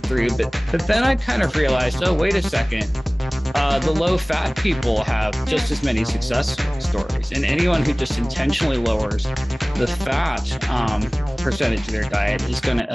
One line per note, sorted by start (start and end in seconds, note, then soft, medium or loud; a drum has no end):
0.04 kick loud
0.04 snare medium
0.04 closed hi-hat medium
0.04 tambourine medium
0.04 cabasa medium
0.17 0.27 C3 loud
0.17 closed hi-hat soft
0.17 cabasa soft
0.29 0.45 C2 loud
0.29 0.36 C3 medium
0.29 open hi-hat loud
0.29 tambourine medium
0.43 0.49 C3 medium
0.43 closed hi-hat medium
0.43 cabasa medium
0.54 0.59 D3 medium
0.54 kick loud
0.54 snare loud
0.54 clap loud
0.54 closed hi-hat medium
0.54 tambourine medium
0.54 cabasa medium
0.68 0.72 A#2 medium
0.68 clap soft
0.68 cabasa soft
0.79 0.95 C2 medium
0.79 0.87 F3 medium
0.79 finger snap medium
0.79 kick medium
0.79 open hi-hat loud
0.79 tambourine medium
0.93 0.97 G3 loud
0.93 closed hi-hat soft
0.93 closed hi-hat medium
0.93 cabasa medium
1.04 1.12 C3 loud
1.04 kick loud
1.04 closed hi-hat medium
1.04 tambourine medium
1.04 cabasa medium
1.18 snare soft
1.18 cabasa soft
1.30 1.46 C2 medium
1.30 finger snap medium
1.30 snare soft
1.30 open hi-hat loud
1.30 tambourine medium
1.43 1.50 C3 medium
1.43 snare medium
1.43 closed hi-hat medium
1.43 cabasa medium
1.55 kick loud
1.55 snare loud
1.55 clap loud
1.55 closed hi-hat medium
1.55 tambourine medium
1.55 cabasa medium
1.69 1.78 C3 loud
1.69 snare medium
1.69 closed hi-hat soft
1.69 cabasa soft
1.80 1.96 A#1 medium
1.80 1.88 C3 medium
1.80 open hi-hat loud
1.80 open hi-hat medium
1.94 2.00 C3 medium
1.94 closed hi-hat medium
1.94 cabasa medium
2.05 2.10 D3 medium
2.05 kick loud
2.05 snare medium
2.05 closed hi-hat medium
2.05 tambourine medium
2.05 cabasa medium
2.19 2.23 A#2 medium
2.19 closed hi-hat soft
2.19 cabasa soft
2.31 2.47 C2 loud
2.31 2.38 F3 medium
2.31 open hi-hat loud
2.31 tambourine medium
2.44 2.48 G3 loud
2.44 closed hi-hat soft
2.44 cabasa medium
2.56 2.63 C3 loud
2.56 kick loud
2.56 snare loud
2.56 clap loud
2.56 closed hi-hat medium
2.56 tambourine medium
2.56 cabasa medium
2.70 cabasa soft
2.81 2.97 C2 medium
2.81 kick medium
2.81 snare soft
2.81 open hi-hat loud
2.81 tambourine medium
2.95 3.01 C3 medium
2.95 snare soft
2.95 closed hi-hat soft
2.95 cabasa medium
3.06 kick loud
3.06 closed hi-hat medium
3.06 tambourine medium
3.06 cabasa soft
3.20 3.29 C3 loud
3.20 snare medium
3.20 cabasa soft
3.31 3.47 C2 medium
3.31 3.39 C3 medium
3.31 open hi-hat loud
3.31 tambourine medium
3.45 3.51 C3 medium
3.45 closed hi-hat medium
3.45 cabasa medium
3.57 3.61 D3 medium
3.57 kick loud
3.57 snare loud
3.57 clap loud
3.57 closed hi-hat medium
3.57 tambourine medium
3.57 cabasa medium
3.70 3.74 A#2 medium
3.70 snare medium
3.70 closed hi-hat soft
3.70 cabasa soft
3.82 3.98 A#1 medium
3.82 3.89 F3 medium
3.82 finger snap medium
3.82 snare soft
3.82 open hi-hat loud
3.82 tambourine medium
3.95 3.99 G3 loud
3.95 closed hi-hat medium
3.95 cabasa medium
4.07 4.15 C3 loud
4.07 kick loud
4.07 snare medium
4.07 closed hi-hat medium
4.07 tambourine medium
4.07 cabasa medium
4.21 closed hi-hat soft
4.21 cabasa soft
4.32 4.48 C2 medium
4.32 snare medium
4.32 open hi-hat loud
4.32 tambourine medium
4.46 4.52 C3 medium
4.46 closed hi-hat soft
4.46 cabasa medium
4.57 kick loud
4.57 snare loud
4.57 clap loud
4.57 closed hi-hat medium
4.57 tambourine medium
4.57 cabasa medium
4.71 4.81 C3 loud
4.71 clap soft
4.71 cabasa soft
4.83 4.99 C2 medium
4.83 4.90 C3 medium
4.83 finger snap medium
4.83 kick medium
4.83 open hi-hat loud
4.83 tambourine medium
4.96 5.03 C3 medium
4.96 closed hi-hat soft
4.96 cabasa medium
5.08 5.12 D3 medium
5.08 kick loud
5.08 closed hi-hat medium
5.08 tambourine medium
5.08 cabasa medium
5.21 5.25 A#2 medium
5.21 snare soft
5.21 cabasa soft
5.33 5.49 C2 medium
5.33 5.44 C3 medium
5.33 finger snap medium
5.33 snare soft
5.33 open hi-hat loud
5.33 tambourine medium
5.46 5.60 C4 medium
5.46 snare medium
5.46 closed hi-hat medium
5.46 cabasa medium
5.58 5.66 A#3 medium
5.58 kick loud
5.58 snare loud
5.58 clap loud
5.58 closed hi-hat medium
5.58 tambourine medium
5.58 cabasa medium
5.72 snare medium
5.72 closed hi-hat soft
5.72 cabasa soft
5.83 6.00 C2 loud
5.83 open hi-hat medium
5.83 open hi-hat loud
5.97 6.24 A#2 medium
5.97 closed hi-hat soft
5.97 cabasa medium
6.09 kick loud
6.09 snare medium
6.09 closed hi-hat medium
6.09 tambourine medium
6.09 cabasa medium
6.22 6.32 C3 loud
6.22 closed hi-hat soft
6.22 cabasa soft
6.34 6.50 C2 loud
6.34 6.41 C3 medium
6.34 open hi-hat loud
6.34 tambourine medium
6.48 6.54 C3 medium
6.48 closed hi-hat soft
6.48 cabasa medium
6.59 6.74 D3 medium
6.59 kick loud
6.59 snare loud
6.59 clap loud
6.59 closed hi-hat medium
6.59 tambourine medium
6.59 cabasa medium
6.73 6.82 C3 medium
6.73 cabasa soft
6.84 7.00 C2 medium
6.84 6.92 F3 medium
6.84 kick medium
6.84 snare soft
6.84 open hi-hat loud
6.84 tambourine medium
6.98 7.02 G3 loud
6.98 snare soft
6.98 closed hi-hat soft
6.98 cabasa medium
7.09 7.17 C3 loud
7.09 kick loud
7.09 closed hi-hat medium
7.09 tambourine medium
7.09 cabasa medium
7.23 snare medium
7.23 cabasa soft
7.35 7.51 C2 medium
7.35 open hi-hat loud
7.35 tambourine medium
7.48 7.55 C3 medium
7.48 closed hi-hat medium
7.48 cabasa medium
7.60 kick loud
7.60 snare loud
7.60 clap loud
7.60 closed hi-hat medium
7.60 tambourine medium
7.60 cabasa medium
7.74 7.83 C3 loud
7.74 snare medium
7.74 closed hi-hat soft
7.74 cabasa soft
7.85 8.01 A#1 medium
7.85 7.93 C3 medium
7.85 finger snap medium
7.85 snare medium
7.85 open hi-hat loud
7.85 tambourine medium
7.99 8.05 C3 medium
7.99 closed hi-hat soft
7.99 cabasa medium
8.10 8.26 D3 medium
8.10 kick loud
8.10 snare medium
8.10 closed hi-hat medium
8.10 tambourine medium
8.10 cabasa medium
8.24 8.34 C3 medium
8.24 closed hi-hat soft
8.24 cabasa soft
8.36 8.52 C2 loud
8.36 8.43 F3 medium
8.36 open hi-hat loud
8.36 tambourine medium
8.49 8.53 G3 loud
8.49 closed hi-hat soft
8.49 cabasa medium
8.61 8.68 C3 loud
8.61 kick loud
8.61 snare loud
8.61 clap loud
8.61 closed hi-hat medium
8.61 tambourine medium
8.61 cabasa medium
8.74 clap soft
8.74 cabasa soft
8.86 9.02 C2 medium
8.86 finger snap medium
8.86 kick medium
8.86 open hi-hat loud
8.86 tambourine medium
9.00 9.06 C3 medium
9.00 closed hi-hat soft
9.00 closed hi-hat medium
9.00 cabasa medium
9.11 kick loud
9.11 closed hi-hat medium
9.11 tambourine medium
9.11 cabasa medium
9.25 9.34 C3 loud
9.25 snare soft
9.25 cabasa soft
9.36 9.52 C2 medium
9.36 9.44 C3 medium
9.36 finger snap medium
9.36 snare soft
9.36 open hi-hat loud
9.36 tambourine medium
9.50 9.56 C3 medium
9.50 snare medium
9.50 closed hi-hat medium
9.50 cabasa medium
9.62 9.77 D3 medium
9.62 kick loud
9.62 snare loud
9.62 clap loud
9.62 closed hi-hat medium
9.62 tambourine medium
9.62 cabasa medium
9.75 9.85 C3 medium
9.75 snare medium
9.75 closed hi-hat soft
9.75 cabasa soft
9.87 10.03 A#1 medium
9.87 9.94 F3 medium
9.87 open hi-hat loud
9.87 open hi-hat medium
10.00 10.04 G3 loud
10.00 closed hi-hat medium
10.00 cabasa medium
10.12 10.20 C3 loud
10.12 kick loud
10.12 snare medium
10.12 closed hi-hat medium
10.12 tambourine medium
10.12 cabasa medium
10.26 closed hi-hat soft
10.26 cabasa soft
10.37 10.53 C2 loud
10.37 open hi-hat loud
10.37 tambourine medium
10.51 10.57 C3 medium
10.51 closed hi-hat medium
10.51 cabasa medium
10.62 kick loud
10.62 snare loud
10.62 clap loud
10.62 closed hi-hat medium
10.62 tambourine medium
10.62 cabasa medium
10.76 10.86 C3 loud
10.76 cabasa soft
10.88 11.04 C2 medium
10.88 10.95 C3 medium
10.88 kick medium
10.88 snare soft
10.88 open hi-hat loud
10.88 tambourine medium
11.01 11.08 C3 medium
11.01 snare soft
11.01 closed hi-hat medium
11.01 cabasa medium
11.13 11.28 D3 medium
11.13 kick loud
11.13 closed hi-hat medium
11.13 tambourine medium
11.13 cabasa medium
11.26 11.36 C3 medium
11.26 snare medium
11.26 cabasa soft
11.38 11.54 C2 medium
11.38 11.46 F3 medium
11.38 open hi-hat loud
11.38 tambourine medium
11.52 11.56 G3 loud
11.52 closed hi-hat medium
11.52 cabasa medium
11.63 11.71 C3 loud
11.63 kick loud
11.63 snare loud
11.63 clap loud
11.63 closed hi-hat medium
11.63 tambourine medium
11.63 cabasa medium
11.77 snare medium
11.77 closed hi-hat soft
11.77 cabasa soft
11.88 12.05 A#1 medium
11.88 finger snap medium
11.88 snare medium
11.88 open hi-hat loud
11.88 tambourine medium
12.02 12.08 C3 medium
12.02 closed hi-hat medium
12.02 cabasa medium
12.14 kick loud
12.14 snare medium
12.14 closed hi-hat medium
12.14 tambourine medium
12.14 cabasa medium
12.27 12.37 C3 loud
12.27 closed hi-hat soft
12.27 cabasa soft
12.39 12.55 C2 loud
12.39 12.46 C3 medium
12.39 snare medium
12.39 open hi-hat loud
12.39 tambourine medium
12.53 12.59 C3 medium
12.53 closed hi-hat medium
12.53 cabasa medium
12.64 12.79 D3 medium
12.64 kick loud
12.64 snare loud
12.64 clap loud
12.64 closed hi-hat medium
12.64 tambourine medium
12.64 cabasa medium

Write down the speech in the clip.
through. But but then I kind of realized, oh, wait a second. uh, the low fat people have just as many success stories. And anyone who just intentionally lowers the fat um, percentage of their diet is going to